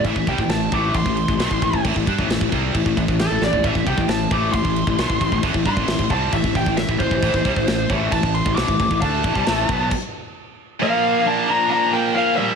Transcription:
<<
  \new Staff \with { instrumentName = "Lead electric guitar" } { \time 4/4 \key a \phrygian \tempo 4 = 134 e''8 g''8 a''8 d'''8 c'''2 | r2. a'8 d''8 | e''8 g''8 a''8 d'''8 c'''2 | r8 c'''4 a''8 e''8 g''8 e''8 c''8~ |
c''4. r8 a''8 c'''8 d'''4 | a''2 r2 | f''4 a''8 bes''8 bes''8 g''8 f''8 e''8 | }
  \new Staff \with { instrumentName = "Lead electric guitar" } { \time 4/4 \key a \phrygian r1 | r1 | r1 | r1 |
r1 | r1 | bes4 d'8 d'8 d'8 bes8 bes8 g8 | }
  \new Staff \with { instrumentName = "Distorted electric guitar" } { \clef bass \time 4/4 \key a \phrygian <a, e>16 <a, e>16 <c g>16 <a, e>16 <a, e>8 <a, e a>8 <a, e>16 <a, e>8 <a, e>16 <b, fis>16 <a, e>16 <a, e>16 <a, e>16 | <a, e>16 <a, e>16 <g d'>16 <a, e>16 <a, e>16 <a, e>16 <c g c'>8 <a, e>16 <a, e>16 <a, e>16 <a, e>8 <a, e>16 <a, e>16 <a, e>16 | <a, e>16 <a, e>16 <c g>16 <a, e>16 <a, e>8 <a, e a>8 <a, e>16 <a, e>8 <a, e>16 <b, fis>16 <a, e>16 <a, e>16 <a, e>16 | <a, e>16 <a, e>16 <g d'>16 <a, e>16 <a, e>16 <a, e>16 <c g c'>8 <a, e>16 <a, e>16 <a, e>16 <a, e>8 <a, e>16 <a, e>16 <a, e>16 |
<a, e>16 <a, e>16 <c g>16 <a, e>16 <a, e>8 <a, e a>8 <a, e>16 <a, e>8 <a, e>16 <b, fis>16 <a, e>16 <a, e>16 <a, e>16 | <d a d'>8 <a, e>16 <c g>16 <a, e a>8 <b, fis b>8 r2 | <bes, f bes>2.~ <bes, f bes>8 <bes, f bes>8 | }
  \new Staff \with { instrumentName = "Distorted electric guitar" } { \clef bass \time 4/4 \key a \phrygian <a, e>16 <a, e>16 <c g>16 <a, e>16 <a, e>8 <a, e a>8 <a, e>16 <a, e>8 <a, e>16 <b, fis>16 <a, e>16 <a, e>16 <a, e>16 | <a, e>16 <a, e>16 <g d'>16 <a, e>16 <a, e>16 <a, e>16 <c g c'>8 <a, e>16 <a, e>16 <a, e>16 <a, e>8 <a, e>16 <a, e>16 <a, e>16 | <a, e>16 <a, e>16 <c g>16 <a, e>16 <a, e>8 <a, e a>8 <a, e>16 <a, e>8 <a, e>16 <b, fis>16 <a, e>16 <a, e>16 <a, e>16 | <a, e>16 <a, e>16 <g d'>16 <a, e>16 <a, e>16 <a, e>16 <c g c'>8 <a, e>16 <a, e>16 <a, e>16 <a, e>8 <a, e>16 <a, e>16 <a, e>16 |
<a, e>16 <a, e>16 <c g>16 <a, e>16 <a, e>8 <a, e a>8 <a, e>16 <a, e>8 <a, e>16 <b, fis>16 <a, e>16 <a, e>16 <a, e>16 | <d a d'>8 <a, e>16 <c g>16 <a, e a>8 <b, fis b>8 r2 | <bes, f bes>4. <bes, f bes>4. <bes, f bes>4 | }
  \new Staff \with { instrumentName = "Fingered electric bass" } { \clef bass \time 4/4 \key a \phrygian a,,16 a,,16 c,16 a,,16 a,,8 a,,8 a,,16 a,,8 a,,16 b,,16 a,,16 a,,16 a,,16 | a,,16 a,,16 g,16 a,,16 a,,16 a,,16 c,8 a,,16 a,,16 a,,16 a,,8 a,,16 a,,16 a,,16 | a,,16 a,,16 c,16 a,,16 a,,8 a,,8 a,,16 a,,8 a,,16 b,,16 a,,16 a,,16 a,,16 | a,,16 a,,16 g,16 a,,16 a,,16 a,,16 c,8 a,,16 a,,16 a,,16 a,,8 a,,16 a,,16 a,,16 |
a,,16 a,,16 c,16 a,,16 a,,8 a,,8 a,,16 a,,8 a,,16 b,,16 a,,16 a,,16 a,,16 | d,8 a,,16 c,16 a,,8 b,,8 r2 | r1 | }
  \new DrumStaff \with { instrumentName = "Drums" } \drummode { \time 4/4 <cymc bd>16 bd16 <cymc bd>16 bd16 <cymc sn>8 <cymc bd>8 <cymc bd>16 bd16 cymc16 bd16 <cymc sn>16 bd16 <cymc bd>16 bd16 | <cymc bd>16 bd16 <cymc bd>16 bd16 <cymc sn>16 bd16 <cymc bd>8 <cymc bd>16 bd16 <cymc bd>16 bd16 <cymc sn>8 sn16 tomfh16 | <cymc bd>16 bd16 <cymc bd>16 bd16 <cymc sn>8 <cymc bd>8 <cymc bd>16 bd16 cymc16 bd16 <cymc sn>16 bd16 <cymc bd>16 bd16 | <cymc bd>16 bd16 <cymc bd>16 bd16 <cymc sn>16 bd16 <cymc bd>8 <cymc bd>16 bd16 <cymc bd>16 bd16 <cymc sn>16 bd16 <cymc bd>16 bd16 |
<cymc bd>16 bd16 <cymc bd>16 bd16 <cymc sn>8 <cymc bd>8 <cymc bd>16 bd16 cymc16 bd16 <cymc sn>16 bd16 <cymc bd>16 bd16 | <cymc bd>8 <cymc bd>16 bd16 <cymc sn>8 <cymc bd>8 <cymc bd>4 r4 | r4 r4 r4 r4 | }
>>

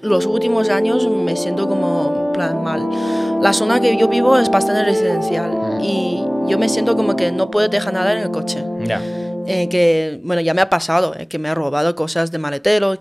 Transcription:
<<
  \new Staff \with { instrumentName = "French horn" } { \time 6/8 \key f \major \tempo 4. = 49 f'2. | e'4. e'4. | f'4. e'4. | f'2~ f'8 r8 | }
  \new Staff \with { instrumentName = "French horn" } { \time 6/8 \key f \major a'4. d'4. | e'4. g'4. | a'16 g'16 f'16 e'16 d'16 c'16 d'4 e'8 | f'4. r4. | }
  \new Staff \with { instrumentName = "French horn" } { \time 6/8 \key f \major c'2. | bes4. bes4. | a4. a4. | a2~ a8 r8 | }
  \new Staff \with { instrumentName = "French horn" } { \clef bass \time 6/8 \key f \major f,2. | g,2. | a,4. c4. | f2~ f8 r8 | }
>>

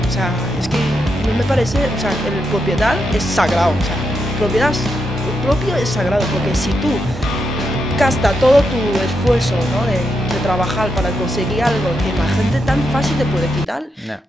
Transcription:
<<
  \new Staff \with { instrumentName = "Analog synth pad" } { \clef bass \time 4/4 \key b \minor \tempo 4 = 88 <d fis b>1~ | <d fis b>1~ | <d fis b>1~ | <d fis b>1~ |
<d fis b>1 | }
  \new Staff \with { instrumentName = "Distorted electric guitar" } { \clef bass \time 4/4 \key b \minor b,,8. b,,16 d,8 fis,16 g,8 b,,16 d,4. | b,,8 fis,4 b,,2~ b,,8~ | b,,8. b,,16 d,8 fis,16 g,8 b,,16 d,4. | b,,8 fis,4 b,,2~ b,,8~ |
b,,8. b,,16 d,8 fis,16 g,8 b,,16 d,4. | }
  \new Staff \with { instrumentName = "Distorted electric guitar" } { \clef bass \time 4/4 \key b \minor b,,8. b,,16 d,8 fis,16 g,8 b,,16 d,4. | b,,8 fis,4 b,,2~ b,,8~ | b,,8. b,,16 d,8 fis,16 g,8 b,,16 d,4. | b,,8 fis,4 b,,2~ b,,8~ |
b,,8. b,,16 d,8 fis,16 g,8 b,,16 d,4. | }
  \new Staff \with { instrumentName = "Distorted electric guitar" } { \clef bass \time 4/4 \key b \minor b,,8. b,,16 d,8 fis,16 g,8 b,,16 d,4. | b,,8 fis,4 b,,2~ b,,8~ | b,,8. b,,16 d,8 fis,16 g,8 b,,16 d,4. | b,,8 fis,4 b,,2~ b,,8~ |
b,,8. b,,16 d,8 fis,16 g,8 b,,16 d,4. | }
  \new Staff \with { instrumentName = "Picked electric bass" } { \clef bass \time 4/4 \key b \minor b,,,8. b,,,16 d,,8 fis,,16 g,,8 b,,,16 d,,4. | b,,,8 fis,,4 b,,,2~ b,,,8~ | b,,,8. b,,,16 d,,8 fis,,16 g,,8 b,,,16 d,,4. | b,,,8 fis,,4 b,,,2~ b,,,8~ |
b,,,8. b,,,16 d,,8 fis,,16 g,,8 b,,,16 d,,4. | }
  \new DrumStaff \with { instrumentName = "Drums" } \drummode { \time 4/4 <hho bd>8 hho8 <hho sn>8 <hho bd>16 bd16 hho8 <hho bd>8 <hho sn>8 hho8 | <hho bd>8 <hho bd>8 <hho sn>8 <hho bd>8 hho8 hho8 <hho sn>8 hho8 | <hho bd>8 hho8 <hho sn>8 <hho bd>16 bd16 hho8 <hho bd>8 sn16 tommh16 toml16 tomfh16 | <cymc hho bd>8 <hho bd>8 <hho sn>8 <hho bd>8 hho8 hho8 <hho sn>8 hho8 |
<hho bd>8 hho8 <hho sn>8 <hho bd>16 <bd sn>16 hho8 <hho bd>8 <hho sn>8 hho16 sn16 | }
>>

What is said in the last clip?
O sea, es que yo me parece, o sea, el propiedad es sagrado. O sea, propiedad es- el propio es sagrado, porque si tú gastas todo tu esfuerzo ¿no? de, de trabajar para conseguir algo que la gente tan fácil te puede quitar, No.